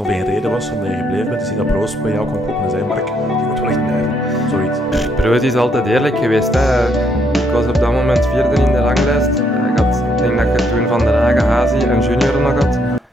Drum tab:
CC |--------|--------|x-------|--------|
HH |--------|--------|xxxxxxxx|xxxxxxxx|
SD |--------|--------|--o---o-|--o---o-|
BD |--------|--------|o--ooo--|o---o--o|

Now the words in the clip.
of één reden was omdat je gebleven bent. Is niet dat Broos bij jou kon kloppen en zei, Mark, je moet wel echt blijven. Zoiets. Brood is altijd eerlijk geweest. Hè. Ik was op dat moment vierde in de ranglijst. Ik, had, ik denk dat je toen Van der Hagen, Hazi en Junior nog had. Ja.